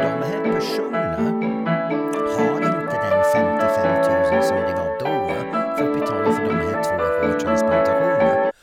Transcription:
Already playing: A1 E3 G3 C#4 E4 A4 E5
0.20 G3 C#4 E4, high conga
0.44 E3 G3 C#4 E4 G4 A4, high conga, claves
0.68 E2 G3 C#4 E4, high conga
0.93 E3 E4 E5, muted nylon-string guitar stroke, high conga
1.17 E2 G3 G4 A4, high conga
1.40 D2 E3 G3 C#4 E4, high conga, claves
1.65 E3 G3 C#4 E4 E5, low conga
1.89 D3 A3 D4 E4 A4, high conga, claves
2.13 A3 D4 E4 D5 D6, high conga
2.38 D3 A3 D4 E4 A4 A5, high conga
2.62 A1 A3 D4 E4 E5 E6, high conga, low conga, claves
2.87 A4 D5, muted nylon-string guitar stroke, high conga
3.10 D4 A4 D5 D6, high conga
3.34 A1 D3 A3 D4 E4, high conga, claves
3.59 A3 D4 E4 A4 C#5 E5 E6, high conga
3.83 E3 G3 C#4 E4 E5, high conga
4.07 G3 C#4 E4, high conga
4.32 E3 G3 C#4 E4 G4 G5, high conga, claves
4.55 E2 G3 A3 C#4 E4 A4 A5, high conga
4.80 muted nylon-string guitar stroke, high conga
5.04 G3 G4 G5, high conga
5.28 D2 E3 G3 C#4 E4, high conga, claves
5.53 G3 C#4 E4 E5 E6, high conga
5.77 D3 A3 D4 E4 A4, high conga, claves
6.01 A3 D4 E4 D5 D6, high conga
6.25 D3 A3 D4 E4 A4 A5, high conga
6.50 A1 A3 D4 E4 E5 E6, high conga, low conga, claves
6.74 A4 D5, muted nylon-string guitar stroke, high conga
6.98 D4 E4 B4 D5 D6, high conga
7.22 A1 D3 A3 D4 E4, high conga, claves
7.46 A3 D4 E4 A4 C#5 E5 E6, high conga
7.70 E3 G3 C#4 E4 E5
7.95 G3 C#4 E4, high conga
8.19 E3 G3 C#4 E4 G4 G5, high conga, claves
8.43 E2 G3 A3 C#4 E4 A4 A5, high conga

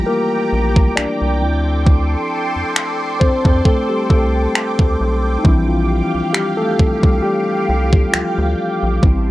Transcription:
Already playing: E3 F3 G3 A3 A#3 E4 F4 G4 G5 A#5 D6
0.06 A#3 A#4
0.53 A#1
0.76 kick
0.96 C2 D4 D5, finger snap
1.22 C2
1.41 D2 F3 C4 E4 A4 C6
1.87 kick
2.56 F2
2.76 finger snap
3.20 F2 C4 C5, kick
3.45 F2, kick
3.65 A3 A4, kick
3.89 G3 G4
4.10 C2 A3 A4, kick
4.55 finger snap
4.79 D2, kick
5.01 B1
5.38 D#4
5.44 A#1 E3 G3 C4 D4 E4 G4 F5, kick
5.68 F3 F4
6.14 C2
6.33 G3 G4, finger snap
6.57 A3 A4
6.79 C2, kick
7.03 C2, kick
7.23 G3 G4
7.69 C2
7.93 kick
8.12 D2 F3 F4, finger snap
8.38 D2
8.83 A#1
9.03 A1 G3 C4 E4 G4 E5 A5 C6, kick

